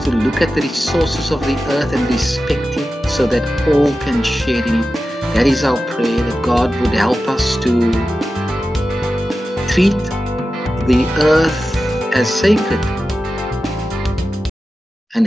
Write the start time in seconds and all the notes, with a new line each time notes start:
Already playing: F3 A3 B3 G4
0.05 G1 D4, muted clean electric guitar stroke, kick, closed hi-hat
0.20 A3 D4 F4 B4, closed hi-hat
0.32 G1 F3 A3 A#3 D4 E4 F4 B4, closed hi-hat
0.40 B3
0.47 muted clean electric guitar stroke, closed hi-hat
0.60 snare
0.74 muted clean electric guitar stroke, closed hi-hat
0.87 F1 F3 A3 B3 D4 F4 G4 B4, closed hi-hat
1.01 muted clean electric guitar stroke, kick, closed hi-hat
1.14 A1, muted clean electric guitar stroke, snare
1.29 muted clean electric guitar stroke
1.41 G1 F3 A3 B3 G4, snare
1.56 muted clean electric guitar stroke, snare
1.68 muted clean electric guitar stroke, snare
1.83 B1, muted clean electric guitar stroke
1.95 A1 F3 A3 B3 D4 F4 A4 B4, snare
2.09 B1, muted clean electric guitar stroke, snare
2.17 A#4
2.22 C2 B4, muted clean electric guitar stroke, kick, closed hi-hat
2.36 G3 D4 E4 B4, closed hi-hat
2.49 C2 E3 G3 C4 D4 E4 A4 B4, kick, closed hi-hat
2.57 B4
2.64 muted clean electric guitar stroke, closed hi-hat
2.77 D5, snare
2.91 muted clean electric guitar stroke, closed hi-hat
3.03 G1 E3 G3 C4 D4 E4 B4 C5, kick, open hi-hat
3.12 D5
3.19 muted clean electric guitar stroke, snare, closed hi-hat
3.31 C2 C5, muted clean electric guitar stroke, closed hi-hat
3.46 G3 D4 E4 B4, closed hi-hat
3.58 B1 E3 G3 C4 D4 E4 B4 C5, kick, closed hi-hat
3.73 G4, muted clean electric guitar stroke, closed hi-hat
3.85 C#2, muted clean electric guitar stroke, snare
4.00 C2 G3 C#4 E4 A#4, closed hi-hat
4.12 A#1 G3 C#4 E4 A4 A#4, closed hi-hat
4.27 C2, muted clean electric guitar stroke, closed hi-hat
4.40 D2 C5, muted clean electric guitar stroke, kick, closed hi-hat
4.55 F3 C4 E4 A4, closed hi-hat
4.67 D2 F3 C4 D4 E4 A4 C5, closed hi-hat
4.82 muted clean electric guitar stroke, closed hi-hat
4.94 D5, snare
5.09 muted clean electric guitar stroke, snare, closed hi-hat
5.21 A1 E3 F3 C4 D4 E4 A4 C5, open hi-hat
5.29 F3
5.36 muted clean electric guitar stroke, kick, closed hi-hat
5.49 D2 C5, muted clean electric guitar stroke, closed hi-hat
5.63 muted clean electric guitar stroke, closed hi-hat
5.76 F3 D4 E4 C5, closed hi-hat
5.90 G4, muted clean electric guitar stroke, closed hi-hat
6.03 muted clean electric guitar stroke, snare
6.18 C2 F3 C4 E4 A4, kick, closed hi-hat
6.30 D2 F3 D4 E4 A4 C5, muted clean electric guitar stroke, closed hi-hat
6.45 E2, muted clean electric guitar stroke, closed hi-hat
6.57 F2 G4, muted clean electric guitar stroke, kick, closed hi-hat
6.72 G3 C4 E4 A4, closed hi-hat
6.84 F2 G3 C4 E4 F4 A4, kick, closed hi-hat
7.00 muted clean electric guitar stroke, closed hi-hat
7.12 A4, snare
7.27 muted clean electric guitar stroke, closed hi-hat
7.39 C2 G3 C4 E4 F4 A4, kick, open hi-hat
7.54 muted clean electric guitar stroke, closed hi-hat
7.67 F2 F4, muted clean electric guitar stroke, closed hi-hat
7.81 G3 C4 E4 A4, closed hi-hat
7.93 E2 G3 C4 E4 F4 G#4 A4, kick, closed hi-hat
8.01 A4
8.08 G4, muted clean electric guitar stroke, closed hi-hat
8.21 muted clean electric guitar stroke, snare
8.35 G2 G3 C4 E4 A4, closed hi-hat
8.47 G1 F3 G3 B3 D4 F4 A4, closed hi-hat
8.62 F1, muted clean electric guitar stroke, closed hi-hat
8.74 G1 B4, muted clean electric guitar stroke, kick, closed hi-hat
8.89 F3 B3 D4 A4, closed hi-hat
9.02 G1 F3 G3 B3 D4 F4 A4, closed hi-hat
9.17 muted clean electric guitar stroke, closed hi-hat
9.30 snare
9.44 muted clean electric guitar stroke, snare, closed hi-hat
9.56 F1 F3 G3 B3 D4 F4 A4, open hi-hat
9.71 muted clean electric guitar stroke, kick, closed hi-hat
9.84 A1, muted clean electric guitar stroke, closed hi-hat
9.99 muted clean electric guitar stroke, closed hi-hat
10.10 G1 G3 B3 F4 A4, closed hi-hat
10.26 muted clean electric guitar stroke, closed hi-hat
10.39 muted clean electric guitar stroke, high tom
10.53 F3 B3 D4 A4
10.65 B1 G3 B3 F4 A4, mid tom
10.80 muted clean electric guitar stroke, floor tom
10.92 A1 G3 B3 C4 A4, muted clean electric guitar stroke, kick, crash
11.08 G3 C4 E4 B4, closed hi-hat
11.20 G3 B3 C4 E4 A4 B4, closed hi-hat
11.35 C2, muted clean electric guitar stroke, closed hi-hat
11.46 B1 C5, snare
11.61 G3 B3 C4 A4, muted clean electric guitar stroke, closed hi-hat
11.73 A1 G3 C4 E4 B4, kick, closed hi-hat
11.89 muted clean electric guitar stroke, snare, closed hi-hat
12.00 G3 B3 C4 A4, muted fingered electric bass stroke, muted clean electric guitar stroke, closed hi-hat
12.16 A2 G3 C4 E4 B4, closed hi-hat
12.27 G3 C4 E4 B4, closed hi-hat
12.42 F2, muted clean electric guitar stroke, closed hi-hat
12.54 G3 B3 C4 G4 A4, muted clean electric guitar stroke, snare
12.69 E2 G3 C4 E4 B4, closed hi-hat
12.82 G1 G3 C4 E4 B4, kick, closed hi-hat
12.96 F1 F4, muted clean electric guitar stroke, closed hi-hat
13.09 G1 G3 C4 F4 G4 A4, muted clean electric guitar stroke, kick, closed hi-hat
13.24 G3 C4 F4 A4, closed hi-hat
13.36 G3 C4 F4 A4, closed hi-hat
13.51 B1, muted clean electric guitar stroke, closed hi-hat
13.63 A1 G3 C4 F4 G4, snare
13.79 muted clean electric guitar stroke, snare, closed hi-hat
13.90 G1 G3 C4 F4 A4, closed hi-hat
14.05 muted clean electric guitar stroke, kick, closed hi-hat
14.18 G2, muted clean electric guitar stroke, kick, closed hi-hat
14.33 muted clean electric guitar stroke, closed hi-hat
14.45 kick, closed hi-hat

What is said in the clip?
to look at the resources of the earth and respect it so that all can share in it. That is our prayer that God would help us to treat the earth as sacred and